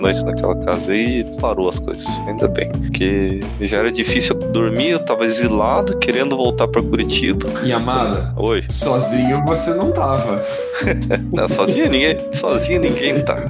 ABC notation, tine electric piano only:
X:1
M:4/4
L:1/16
Q:"Swing 16ths" 1/4=89
K:Bm
V:1 name="Tine electric piano"
z12 a2 d2 | z6 F2 B2 ^B2 d2 c2- | c2 B4 A3 F G2 =c2 z2 | z4 (3d2 e2 f2 (3e2 d2 c2 (3d2 c2 B2- |
B z3 c B c4 d c B d3 |]
V:2 name="Tine electric piano"
[B,DAe]16 | [D,A,C]2 z6 [E,F,^B,]6 z2 | [E,G,B,]6 z2 [E,A,_B,D]8 | z6 [A,CD]2 z8 |
[A,B,D]16 |]